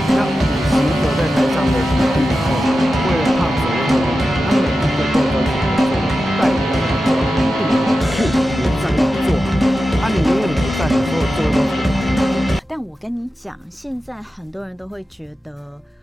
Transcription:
0.08 picked electric bass G1, overdriven electric guitar G2 D3 G3, snare, open hi-hat
0.25 picked electric bass G1, overdriven electric guitar G2 D3 G3
0.40 picked electric bass D2, overdriven electric guitar D3 A3 D4, kick, open hi-hat
0.56 picked electric bass D2, overdriven electric guitar D3 A3 D4
0.64 kick
0.71 picked electric bass D2, overdriven electric guitar D3 A3 D4, snare, open hi-hat
0.88 picked electric bass D2, overdriven electric guitar D3 A3 D4, kick
1.03 picked electric bass F#2, overdriven electric guitar D3 A3 D4, kick, open hi-hat
1.19 picked electric bass C3, overdriven electric guitar D3 A3 D4, kick
1.35 picked electric bass B1, overdriven electric guitar D3 A3 D4, snare, open hi-hat
1.50 picked electric bass C2, overdriven electric guitar C3 G3 C4
1.66 picked electric bass C2, overdriven electric guitar C3 G3 C4, kick, open hi-hat
1.81 picked electric bass C2, overdriven electric guitar C3 G3 C4
1.91 kick
1.98 picked electric bass C2, overdriven electric guitar C3 G3 C4, snare, open hi-hat
2.12 picked electric bass C2, overdriven electric guitar C3 G3 C4, kick
2.30 picked electric bass E1, overdriven electric guitar E2 B2 E3, kick, open hi-hat
2.46 picked electric bass D2, overdriven electric guitar E2 B2 E3, kick
2.62 picked electric bass E1, overdriven electric guitar E2 B2 E3, snare
2.77 picked electric bass E1, overdriven electric guitar E2 B2 E3, snare
2.93 picked electric bass E1, overdriven electric guitar E2 B2 E3, kick, crash
3.09 picked electric bass E1, overdriven electric guitar E2 B2 E3, kick
3.25 picked electric bass E1, overdriven electric guitar E2 B2 E3, snare, crash
3.40 picked electric bass E1, overdriven electric guitar E2 B2 E3, kick
3.56 picked electric bass E1, overdriven electric guitar E2 B2 E3, kick, crash
3.72 overdriven electric guitar E2 B2 E3
3.87 picked electric bass D2, overdriven electric guitar E2 B2 E3, snare, crash
4.04 picked electric bass C2, overdriven electric guitar E2 B2 E3, kick
4.18 picked electric bass D2, overdriven electric guitar D3 A3 D4, kick, crash
4.35 picked electric bass D2, overdriven electric guitar D3 A3 D4, kick
4.50 picked electric bass A2, overdriven electric guitar D3 A3 D4, snare, crash
4.67 picked electric bass D2, overdriven electric guitar D3 A3 D4, kick
4.82 picked electric bass D2, overdriven electric guitar D3 A3 D4, kick, crash
4.98 picked electric bass D2, overdriven electric guitar D3 A3 D4
5.14 picked electric bass D2, overdriven electric guitar D3 A3 D4, snare, crash
5.29 picked electric bass D2, overdriven electric guitar D3 A3 D4, kick
5.33 overdriven electric guitar D3 A3
5.46 picked electric bass G1, overdriven electric guitar G2 D3 G3, kick, crash
5.62 picked electric bass G1, overdriven electric guitar G2 D3 G3, kick
5.78 picked electric bass G1, overdriven electric guitar G2 D3 G3, snare, crash
5.92 picked electric bass G1, overdriven electric guitar G2 D3 G3, kick
6.09 picked electric bass G1, overdriven electric guitar G2 D3 G3, kick, crash
6.25 overdriven electric guitar G2 D3 G3
6.40 overdriven electric guitar G2 D3 G3, snare, crash
6.45 picked electric bass B1
6.58 picked electric bass A1, overdriven electric guitar A2 E3 A3, kick
6.73 picked electric bass A1, overdriven electric guitar A2 E3 A3, kick, crash
6.90 picked electric bass A1, overdriven electric guitar A2 E3 A3, kick
7.04 picked electric bass E2, overdriven electric guitar A2 E3 A3, snare, crash
7.19 picked electric bass A1, overdriven electric guitar A2 E3 A3, kick
7.37 picked electric bass A1, overdriven electric guitar A2 E3 A3, kick, snare
7.53 picked electric bass A1, overdriven electric guitar A2 E3 A3
7.69 picked electric bass A1, overdriven electric guitar A2 E3 A3, snare
7.84 picked electric bass A1, overdriven electric guitar A2 E3 A3, snare
8.00 picked electric bass E1, overdriven electric guitar E2 B2 E3, kick, crash
8.17 overdriven electric guitar E2 B2, crash
8.25 kick
8.33 picked electric bass E1, overdriven electric guitar E2 B2, snare, crash
8.49 picked electric bass C#2, overdriven electric guitar E2 B2, crash
8.64 picked electric bass D2, overdriven electric guitar D3 A3 D4, kick, crash
8.80 picked electric bass D2, overdriven electric guitar D3 A3, crash
8.89 kick
8.97 picked electric bass D2, overdriven electric guitar D3 A3, snare, crash
9.12 picked electric bass C2, overdriven electric guitar C3 G3 C4, crash
9.28 picked electric bass C2, overdriven electric guitar C3 G3, kick, crash
9.45 overdriven electric guitar C3 G3, crash
9.52 kick
9.61 picked electric bass C2, overdriven electric guitar C3 G3, snare, crash
9.76 picked electric bass C2, overdriven electric guitar C3 G3, crash
9.92 picked electric bass B1, overdriven electric guitar G2 D3 G3, kick, crash
10.09 picked electric bass B1, overdriven electric guitar G2 D3, crash
10.16 kick
10.24 picked electric bass B1, overdriven electric guitar G2 D3, snare, crash
10.41 picked electric bass B1, overdriven electric guitar G2 D3, crash
10.57 picked electric bass E1, overdriven electric guitar E2 B2 E3, kick, crash
10.73 overdriven electric guitar E2 B2, crash
10.81 kick
10.89 picked electric bass E1, overdriven electric guitar E2 B2, snare, crash
11.05 overdriven electric guitar E2 B2, picked electric bass E2, crash
11.20 picked electric bass D2, overdriven electric guitar D3 A3 D4, kick, crash
11.36 picked electric bass D2, overdriven electric guitar D3 A3, crash
11.44 kick
11.52 picked electric bass D2, overdriven electric guitar D3 A3, snare, crash
11.67 picked electric bass C2, overdriven electric guitar C3 G3 C4, crash
11.85 picked electric bass C2, overdriven electric guitar C3 G3, kick, crash
12.00 overdriven electric guitar C3 G3, crash
12.08 kick
12.15 picked electric bass C2, overdriven electric guitar C3 G3, snare, crash
12.32 picked electric bass C2, overdriven electric guitar C3 G3, crash
12.48 picked electric bass B1, overdriven electric guitar G2 D3 G3, kick, crash

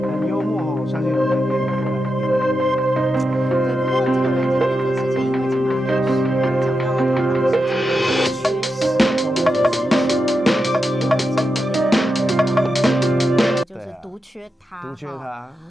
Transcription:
Already playing: synth drone C3 G3 D#4, synth texture C5
0.03 closed hi-hat
0.09 closed hi-hat
0.14 closed hi-hat
0.18 closed hi-hat
0.22 closed hi-hat
0.40 closed hi-hat
0.58 closed hi-hat
0.77 closed hi-hat
0.95 closed hi-hat
1.13 closed hi-hat
1.32 closed hi-hat
1.50 closed hi-hat
1.68 closed hi-hat
1.73 closed hi-hat
1.78 closed hi-hat
1.82 closed hi-hat
1.86 closed hi-hat
2.05 closed hi-hat
2.23 closed hi-hat
2.41 synth drone G4, closed hi-hat
2.60 closed hi-hat
2.78 closed hi-hat
2.96 felt piano D#4, closed hi-hat
3.14 felt piano C4, closed hi-hat
3.33 closed hi-hat
3.51 felt piano F4, closed hi-hat
3.69 closed hi-hat
3.88 closed hi-hat
4.06 felt piano C4, closed hi-hat
4.24 felt piano F4, closed hi-hat
4.43 closed hi-hat
4.61 felt piano C5, closed hi-hat
4.79 closed hi-hat
4.97 closed hi-hat
5.16 felt piano C4, closed hi-hat
5.34 closed hi-hat
5.52 closed hi-hat
5.70 closed hi-hat
5.89 felt piano D#4, closed hi-hat
6.07 felt piano C4, closed hi-hat
6.25 closed hi-hat
6.44 felt piano F4, closed hi-hat
6.62 closed hi-hat
6.80 closed hi-hat
6.98 felt piano C4, closed hi-hat
7.17 felt piano F4, closed hi-hat
7.35 closed hi-hat
7.53 felt piano C5, closed hi-hat, reverse cymbal
7.72 closed hi-hat
7.90 closed hi-hat
8.08 felt piano C4, closed hi-hat
8.26 synth drone C3 G3 D#4, synth texture D5, kick, closed hi-hat
8.45 kick, closed hi-hat, low woodblock
8.63 closed hi-hat
8.81 felt piano D#4, closed hi-hat
9.00 felt piano C4, snare, closed hi-hat
9.18 closed hi-hat
9.36 felt piano F4, closed hi-hat
9.46 low woodblock
9.55 closed hi-hat
9.65 low woodblock
9.73 kick, closed hi-hat
9.91 felt piano C4, snare, closed hi-hat, low woodblock
10.09 felt piano F4, closed hi-hat
10.28 closed hi-hat
10.46 felt piano C5, snare, closed hi-hat
10.64 closed hi-hat
10.74 kick, low woodblock
10.83 closed hi-hat
11.01 felt piano C4, closed hi-hat
11.11 low woodblock
11.19 synth drone F4, kick, closed hi-hat
11.37 kick, closed hi-hat, low woodblock
11.56 closed hi-hat
11.74 felt piano D#4, closed hi-hat
11.92 felt piano C4, snare, closed hi-hat
12.16 closed hi-hat
12.29 felt piano F4, closed hi-hat
12.39 low woodblock
12.47 closed hi-hat
12.57 low woodblock
12.66 kick
12.76 closed hi-hat
12.84 felt piano C4, snare, closed hi-hat, low woodblock
13.02 felt piano F4, closed hi-hat
13.20 closed hi-hat
13.38 felt piano C5, snare, closed hi-hat
13.57 closed hi-hat

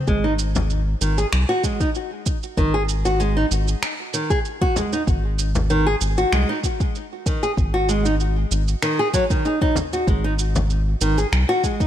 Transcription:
0.07 analog synth bass G#1, nylon-string guitar G#3, kick, shaker
0.24 nylon-string guitar D#4
0.39 shaker
0.55 frame drum, shaker
0.70 shaker
1.01 analog synth bass G#1, nylon-string guitar D#3, shaker
1.18 nylon-string guitar G#4, shaker
1.33 analog synth bass C2, finger snap, shaker
1.49 nylon-string guitar F#4
1.64 nylon-string guitar G#3, kick, shaker
1.80 nylon-string guitar D#4, kick, shaker
1.95 shaker
2.26 kick, shaker
2.43 shaker
2.57 analog synth bass G#1, nylon-string guitar D#3, kick, shaker
2.74 nylon-string guitar G#4
2.89 shaker
3.05 nylon-string guitar F#4, shaker
3.20 nylon-string guitar G#3, shaker
3.37 nylon-string guitar D#4
3.51 analog synth bass G#1, shaker
3.68 shaker
3.83 finger snap, shaker
4.14 nylon-string guitar D#3, shaker
4.30 nylon-string guitar G#4, kick, shaker
4.45 shaker
4.62 nylon-string guitar F#4, kick
4.76 nylon-string guitar G#3, frame drum, shaker
4.93 nylon-string guitar D#4, shaker
5.07 analog synth bass G#1, kick, shaker
5.39 shaker
5.55 frame drum, shaker
5.70 nylon-string guitar D#3, shaker
5.87 nylon-string guitar G#4
6.01 analog synth bass G#1, shaker
6.18 nylon-string guitar F#4, shaker
6.32 analog synth bass C2, nylon-string guitar G#3, finger snap, shaker
6.49 nylon-string guitar D#4
6.64 kick, shaker
6.80 kick, shaker
6.95 shaker
7.26 nylon-string guitar D#3, kick, shaker
7.43 nylon-string guitar G#4, shaker
7.57 analog synth bass G#1, kick, shaker
7.74 nylon-string guitar F#4
7.89 nylon-string guitar G#3, shaker
8.05 nylon-string guitar D#4, shaker
8.20 shaker
8.51 analog synth bass G#1, shaker
8.68 shaker
8.82 nylon-string guitar D#3, finger snap, shaker
8.99 nylon-string guitar G#4
9.14 nylon-string guitar F#3, kick, shaker
9.30 nylon-string guitar D#3, kick, shaker
9.45 nylon-string guitar D#4, shaker
9.62 nylon-string guitar D#4, kick
9.76 frame drum, shaker
9.93 nylon-string guitar F#4, shaker
10.07 analog synth bass G#1, nylon-string guitar G#3, kick, shaker
10.24 nylon-string guitar D#4
10.39 shaker
10.56 frame drum, shaker
10.70 shaker
11.01 analog synth bass G#1, nylon-string guitar D#3, shaker
11.18 nylon-string guitar G#4, shaker
11.32 analog synth bass C2, finger snap, shaker
11.49 nylon-string guitar F#4
11.64 nylon-string guitar G#3, kick, shaker
11.80 nylon-string guitar D#4, kick, shaker

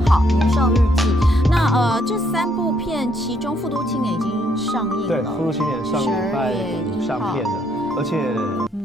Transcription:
Already playing: ambient pad D3 A3 C4 F4
0.07 808-style bass D2, synth bell A#5, kick, closed hi-hat
0.30 closed hi-hat
0.41 cross-stick
0.53 synth bell C6, closed hi-hat
0.76 808-style bass D2, kick, closed hi-hat
0.99 synth bell D6, clap, closed hi-hat
1.21 808-style bass D2, synth bell C6, kick, closed hi-hat
1.45 808-style bass A2, kick, closed hi-hat
1.57 cross-stick
1.68 closed hi-hat
1.91 ambient pad A#2 A3 D4 G4, synth bell D6
2.38 synth bell A#5
3.76 synth bell C6
4.21 synth bell D6
4.68 synth bell D#6
4.91 synth bell D6
5.60 ambient pad C3 F4, synth bell C6
6.07 synth bell A5
7.45 synth bell A#5
7.91 synth bell C6
8.37 synth bell D6
8.60 synth bell C6

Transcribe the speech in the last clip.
好，《年少日记》那呃，这三部片其中《复读青年》已经上映了，对，《富都青年》上礼拜五上片了，而且